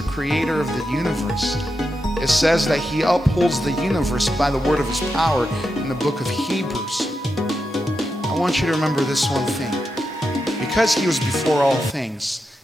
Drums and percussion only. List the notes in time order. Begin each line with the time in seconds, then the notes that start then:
0.30 mid tom
0.43 cross-stick, high conga
0.80 cross-stick
1.17 high conga
1.29 cross-stick, mid tom
1.54 mid tom
1.67 cross-stick
1.79 high conga
2.17 cross-stick
2.29 mid tom
2.42 high conga
2.54 cross-stick
3.03 cross-stick
3.16 high conga
3.28 mid tom
3.41 cross-stick
3.77 high conga
3.90 cross-stick, mid tom
4.27 cross-stick, mid tom
4.40 high conga
4.77 cross-stick
5.14 cross-stick, high conga
5.26 mid tom
5.51 mid tom
5.64 cross-stick
5.76 high conga
6.01 kick, snare, closed hi-hat
6.25 closed hi-hat, mid tom, open hi-hat
6.38 closed hi-hat, high conga
6.50 kick, snare, closed hi-hat, open hi-hat
6.75 closed hi-hat, open hi-hat
6.88 closed hi-hat
7.00 kick, snare, closed hi-hat
7.13 closed hi-hat, high conga
7.24 closed hi-hat, mid tom, open hi-hat
7.37 closed hi-hat
7.49 kick, snare, closed hi-hat
7.74 closed hi-hat, open hi-hat, high conga
7.87 closed hi-hat, mid tom
7.99 kick, snare, closed hi-hat
8.12 closed hi-hat
8.24 closed hi-hat, mid tom, open hi-hat
8.37 closed hi-hat, high conga
8.48 kick, snare, closed hi-hat
8.73 closed hi-hat, open hi-hat
8.86 closed hi-hat
8.98 kick, snare, closed hi-hat
9.11 high conga
9.23 closed hi-hat, mid tom, open hi-hat
9.36 snare, closed hi-hat
9.48 kick, snare, closed hi-hat, mid tom
9.61 closed hi-hat
9.72 closed hi-hat, open hi-hat, high conga
9.85 closed hi-hat
9.97 kick, snare, closed hi-hat
10.22 closed hi-hat, mid tom, open hi-hat
10.35 closed hi-hat, high conga
10.47 kick, snare, closed hi-hat, open hi-hat
10.72 closed hi-hat, open hi-hat
10.85 closed hi-hat
10.96 kick, snare, closed hi-hat
11.09 closed hi-hat, high conga
11.21 closed hi-hat, mid tom, open hi-hat
11.34 closed hi-hat
11.46 kick, snare, closed hi-hat
11.71 closed hi-hat, open hi-hat, high conga
11.84 closed hi-hat, mid tom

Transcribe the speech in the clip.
creator of the universe. It says that he upholds the universe by the word of his power in the book of Hebrews. I want you to remember this one thing. Because he was before all things,